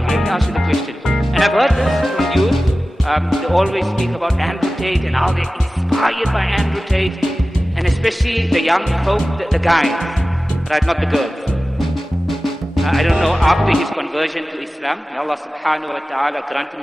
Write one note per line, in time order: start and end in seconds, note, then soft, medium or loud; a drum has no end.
0.07 0.23 F1 loud
0.07 0.52 D#3 medium
0.07 0.52 G3 medium
0.07 0.52 G#3 medium
0.07 0.52 A#3 medium
0.07 0.28 G#4 medium
0.07 0.29 A#4 loud
0.07 0.29 D#5 medium
0.07 closed hi-hat medium
0.07 muted conga soft
0.26 closed hi-hat medium
0.41 muted clean electric guitar stroke soft
0.41 muted picked electric bass stroke soft
0.41 kick loud
0.41 closed hi-hat loud
0.41 muted conga soft
0.56 0.72 F2 medium
0.56 0.71 G#4 medium
0.56 0.71 A#4 medium
0.56 0.72 F5 medium
0.72 muted clean electric guitar stroke soft
0.72 snare loud
0.72 closed hi-hat loud
1.04 1.35 C2 medium
1.04 1.35 D#3 medium
1.04 1.35 G3 medium
1.04 1.35 G#3 soft
1.04 1.35 A#3 medium
1.04 1.21 G#4 medium
1.04 1.20 A#4 medium
1.04 1.20 F5 medium
1.04 closed hi-hat medium
1.04 low conga medium
1.20 muted clean electric guitar stroke medium
1.20 snare soft
1.36 1.57 G#4 medium
1.36 1.58 A#4 medium
1.36 1.58 D#5 loud
1.36 1.55 D#5 loud
1.36 snare soft
1.36 closed hi-hat medium
1.36 muted conga soft
1.36 high conga medium
1.54 1.71 F5 loud
1.68 2.00 D#2 loud
1.68 1.86 C5 medium
1.68 muted clean electric guitar stroke soft
1.68 kick loud
1.68 open hi-hat medium
1.68 muted conga soft
1.85 2.00 G#4 medium
1.85 2.00 A#4 medium
1.85 2.01 D#5 medium
1.85 2.03 D#5 loud
1.85 high conga medium
2.01 2.19 C5 loud
2.01 muted clean electric guitar stroke soft
2.01 snare medium
2.18 2.34 G#4 medium
2.18 2.34 A#4 medium
2.18 2.34 D#5 medium
2.18 2.34 F5 loud
2.18 snare medium
2.18 high conga medium
2.35 2.50 F2 medium
2.35 snare medium
2.35 low conga medium
2.50 2.66 E1 medium
2.50 muted clean electric guitar stroke soft
2.50 snare medium
2.67 2.82 F1 loud
2.67 kick medium
2.67 closed hi-hat medium
2.67 muted conga soft
2.67 low conga medium
3.00 muted picked electric bass stroke soft
3.00 kick medium
3.00 closed hi-hat medium
3.00 muted conga soft
3.16 3.31 F2 medium
3.32 muted picked electric bass stroke soft
3.32 snare loud
3.32 closed hi-hat medium
3.32 muted conga soft
3.49 3.64 F2 medium
3.66 closed hi-hat medium
3.66 low conga medium
3.81 3.96 G#2 medium
3.81 snare soft
3.98 4.12 A#2 medium
3.98 snare soft
3.98 closed hi-hat medium
3.98 high conga medium
4.30 4.45 F2 medium
4.30 kick medium
4.30 closed hi-hat medium
4.47 high conga medium
4.63 snare loud
4.63 closed hi-hat medium
4.63 muted conga soft
4.79 closed hi-hat soft
4.79 high conga medium
4.95 5.10 D#2 medium
4.95 kick medium
4.95 closed hi-hat medium
4.95 muted conga soft
4.95 low conga medium
5.12 5.26 E1 medium
5.27 5.43 F1 loud
5.27 closed hi-hat medium
5.27 muted conga soft
5.27 low conga medium
5.44 closed hi-hat medium
5.60 muted picked electric bass stroke soft
5.60 kick medium
5.60 closed hi-hat medium
5.76 5.91 F2 medium
5.92 snare loud
5.92 closed hi-hat medium
5.92 muted conga soft
6.25 6.54 C2 medium
6.25 closed hi-hat medium
6.25 muted conga soft
6.25 low conga medium
6.57 6.72 D#2 medium
6.57 snare soft
6.57 closed hi-hat medium
6.57 muted conga soft
6.57 high conga medium
6.74 snare soft
6.90 7.05 F2 medium
6.90 kick loud
6.90 closed hi-hat medium
7.07 high conga medium
7.23 snare loud
7.23 closed hi-hat medium
7.23 muted conga soft
7.39 kick medium
7.39 high conga medium
7.55 7.70 F2 medium
7.55 kick medium
7.55 closed hi-hat medium
7.55 muted conga soft
7.55 low conga medium
7.72 7.87 E1 medium
7.87 8.03 F1 loud
7.87 kick medium
7.87 closed hi-hat medium
7.87 muted conga soft
7.87 low conga medium
8.04 closed hi-hat soft
8.20 muted picked electric bass stroke soft
8.20 kick medium
8.20 closed hi-hat medium
8.37 8.52 F2 medium
8.52 snare loud
8.52 closed hi-hat medium
8.86 9.15 C2 medium
8.86 closed hi-hat medium
8.86 muted conga soft
8.86 low conga medium
9.02 snare soft
9.18 9.34 D#2 medium
9.18 snare soft
9.18 closed hi-hat medium
9.18 muted conga soft
9.18 high conga medium
9.51 9.66 F2 medium
9.51 kick medium
9.51 closed hi-hat medium
9.51 muted conga soft
9.68 high conga medium
9.84 snare medium
9.84 closed hi-hat medium
10.00 closed hi-hat medium
10.00 high conga medium
10.16 10.31 F2 medium
10.16 kick medium
10.16 closed hi-hat medium
10.16 muted conga soft
10.16 low conga medium
10.33 10.47 E1 medium
10.49 10.64 F1 loud
10.49 closed hi-hat medium
10.49 muted conga soft
10.49 low conga medium
10.66 closed hi-hat soft
10.82 muted picked electric bass stroke soft
10.82 kick medium
10.82 closed hi-hat medium
10.82 muted conga soft
10.98 11.13 F2 medium
11.14 snare loud
11.14 closed hi-hat medium
11.47 11.76 C2 medium
11.47 closed hi-hat medium
11.47 muted conga soft
11.47 high conga soft
11.47 low conga medium
11.79 11.94 D#2 medium
11.79 snare medium
11.79 high conga medium
11.96 snare soft
12.12 12.26 F2 medium
12.12 muted conga soft
12.28 snare medium
12.28 high conga medium
12.44 snare medium
12.44 muted conga soft
12.62 high conga medium
12.77 12.91 F2 medium
12.77 snare medium
12.77 muted conga soft
12.77 low conga medium
12.93 13.08 E1 medium
12.93 snare medium
13.10 13.53 F1 loud
13.10 13.23 G#3 loud
13.10 13.23 A#3 medium
13.10 13.23 D#4 medium
13.10 13.23 G4 loud
13.10 kick loud
13.10 crash loud
13.10 muted conga soft
13.26 closed hi-hat medium
13.42 13.55 F3 medium
13.42 13.62 G#4 medium
13.42 13.62 A#4 medium
13.42 13.62 D#5 medium
13.42 kick loud
13.42 closed hi-hat medium
13.42 muted conga soft
13.58 13.73 G#1 loud
13.58 13.72 G#3 medium
13.58 13.72 A#3 medium
13.58 13.72 D#4 medium
13.58 13.72 G4 medium
13.74 muted clean electric guitar stroke soft
13.74 snare loud
13.74 closed hi-hat loud
13.74 muted conga soft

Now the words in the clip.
Let me ask you the question. And I've heard this from youth. Um, they always speak about Andrew Tate and how they're inspired by Andrew Tate. And especially the young folk, the, the guys, right? Not the girls. I don't know, after his conversion to Islam, may Allah subhanahu wa ta'ala grant him